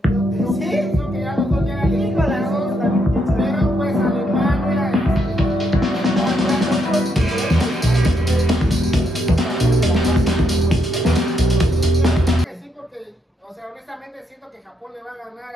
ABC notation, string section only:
X:1
M:4/4
L:1/16
Q:"Swing 16ths" 1/4=135
K:Em
V:1 name="String section"
[G,EFd] z2 [G,EFd] z2 [G,EFd] z2 [G,EFd] z3 [G,EFe] z2 | [G,EFd] z2 [G,EFd] z2 [G,EFd] z2 [G,EFd] z3 [G,EFe] z2 | [G,EFd] z2 [G,EFd] z2 [G,EFd] z2 [G,EFd] z3 [G,EFe] z2 | [G,EFd] z2 [G,EFd] z2 [G,EFd] z2 [G,EFd] z [G,EFd]2 [G,EFB] z2 |
z16 | z16 | z16 |]